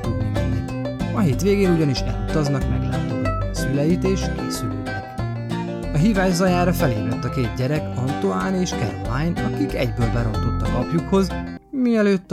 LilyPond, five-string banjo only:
\new Staff \with { instrumentName = "Five-string banjo" } { \time 4/4 \key c \major \tempo 4 = 186 << { c''4 d''4 c''8 d''8 c''4 | r2. r8 d''8~ | d''4. c''8 e''8 d''8 c''8 r8 | r8 c''4 a'4. g'4 |
f'2~ f'8 r4 g'8 | a'4 c''4 a'4 f'8 r8 | r2 g'4 b'8 g'8~ | g'2 r2 |
a'4 c''8 a'2~ a'8 | } \\ { r8 c'4 g'4. r8 f'8 | g8 c'8 d'8 g'8 g8 b8 d'4 | g4 e'4. r4 g'8 | g4 g4 e'8 c'4 e'8 |
r8 d'8 bes8 d'8 d'8 d'8 bes4 | r8 f'4 a4 f4 g'8 | g8 d'8 g8 b4 b4. | d'4 g'8 b8 g'8 b8 d'8 g'8 |
r2 f'8 f8 f'8 g'8 | } >> }